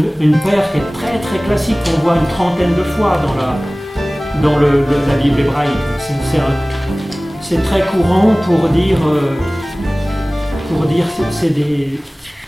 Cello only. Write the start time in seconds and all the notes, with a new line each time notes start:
0.78 C4
1.62 G4
1.70 F4
2.61 D4
3.04 F4
3.50 G4
4.39 F4
5.30 A4
6.20 G4
7.11 E4
7.33 F4
7.55 G4
8.01 F4
8.93 E4
9.84 D4
10.74 F4